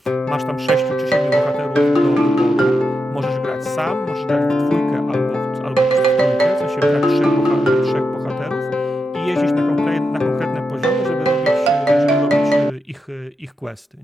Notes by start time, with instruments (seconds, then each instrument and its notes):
0.06 kora C3
0.27 kora A4
0.69 kora C4, balafon C5
0.91 kora G4
1.12 kora C4, balafon D5
1.32 kora A4, balafon D5
1.54 kora A4
1.75 kora D3, balafon A4
1.96 balafon F4, kora F4
2.17 kora A3, balafon E4
2.38 balafon F4
2.59 kora C3, balafon G4
2.81 kora A4
3.23 kora C4
3.44 kora G4
3.66 kora C4
3.87 kora A4
4.07 kora A4
4.29 kora D3
4.50 kora F4
4.71 kora A3
5.13 kora C3
5.34 kora A4
5.76 kora C4, balafon C5
5.91 balafon C5
5.97 kora G4
6.05 balafon C5
6.18 kora C4, balafon D5
6.39 kora A4, balafon D5
6.60 kora A4
6.82 kora D3, balafon A4
7.03 balafon F4, kora F4
7.24 kora A3, balafon E4
7.45 balafon F4
7.66 kora C3, balafon G4
7.88 kora A4
8.30 kora C4
8.51 kora G4
8.72 kora C4
9.15 kora A4
9.36 kora D3
9.57 kora F4
9.78 kora A3
10.20 kora C3
10.42 kora A4
10.83 kora C4, balafon B4
11.05 kora G4
11.26 kora C4, balafon C5
11.46 kora A4, balafon D5
11.66 kora A4, balafon F5
11.87 kora D3, balafon D5
12.08 kora F4, balafon E5
12.31 kora A3, balafon D5
12.52 balafon D5